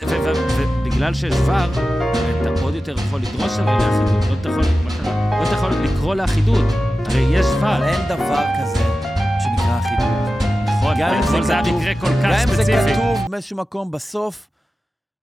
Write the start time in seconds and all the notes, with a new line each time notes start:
0.06 D#2 G3 A#3 C#4 F4 G4 A#4, brush sweep, snare
0.34 C4 C5, snare
0.48 A#1, snare, hi-hat pedal
0.90 C#2, brush sweep, snare
1.30 C2 G3 A#3 C#4 F4, snare, hi-hat pedal
1.58 snare
1.72 A#1, brush sweep, snare
1.77 D#4 G4 A#4 D#5
2.00 F4 A#4 C#5 F5
2.13 D#2, snare, hi-hat pedal
2.40 G3 A#3 C#4 F4
2.55 F2, brush sweep, snare
2.95 G2, snare, hi-hat pedal
3.23 muted upright bass stroke, snare
3.37 G#2, brush sweep, snare
3.42 F#4 C5 D#5 F#5
3.67 G#4 C5 D#5 G#5
3.78 A#2 F#3 A#3 C4 D#4, snare, hi-hat pedal
3.92 G#2
4.06 F#2, snare
4.19 F#2, brush sweep, snare
4.46 F#3 A#3 C4 D#4
4.60 D#2, snare, hi-hat pedal
4.87 muted upright bass stroke, snare
5.02 G#1, brush sweep, snare
5.06 F#4 C5 D#5 F#5
5.32 G#4 C5 D#5 G#5
5.43 A#1, snare, hi-hat pedal
5.70 F#3 A#3 C4 D#4, snare
5.84 F#1, brush sweep, snare
6.11 muted upright bass stroke
6.25 G#1, snare, hi-hat pedal
6.52 G3 A#3 C#4 F4, snare
6.67 A#1, brush sweep, snare
6.73 C#5
6.98 F4
7.08 C2, snare, hi-hat pedal
7.15 A#4
7.34 G3 A#3 C#4 F4, snare
7.39 C#5
7.50 C#2, brush sweep, snare
7.56 C5
7.81 D#5
7.91 F2, snare, hi-hat pedal
7.96 F5
8.17 G3 A#3 C#4 F4 F#5, muted upright bass stroke
8.32 G2, brush sweep, snare
8.37 G5
8.62 A#4
8.74 D#2, snare, hi-hat pedal
8.79 C#5
9.01 F5, snare
9.15 G2, brush sweep, snare
9.20 G5
9.45 G#5
9.57 F2 A#5, snare, hi-hat pedal
9.85 G5
9.97 A#2 G#3 C4 D4 F4, brush sweep, snare
10.03 G#5
10.27 C5
10.40 G#2, snare, hi-hat pedal
10.44 F5
10.66 G#5, snare
10.80 F2, brush sweep, snare
10.84 G5
11.06 G#3 C4 D4 F4 A#5
11.21 D2, snare, hi-hat pedal
11.27 D6
11.52 G#5
11.62 A#1, brush sweep, snare
12.03 C2 G#3 C4 D4 F4, snare, hi-hat pedal
12.32 snare
12.46 G#1 D5, brush sweep, snare
12.71 G#3 C4 D4 G4 F5
12.86 A#1 G5, snare, hi-hat pedal
13.14 snare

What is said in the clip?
ובגלל שיש ור, הרי אתה עוד יותר יכול לדרוש הרי לאחידות, עוד יותר יכול, מה קרה? עוד יותר יכול לקרוא לאחידות. הרי יש ור. אבל אין דבר כזה שנקרא אחידות. נכון, גם אבל אתמול זה היה מקרה כל כך גם אם זה ספציפי. כתוב באיזשהו מקום, בסוף,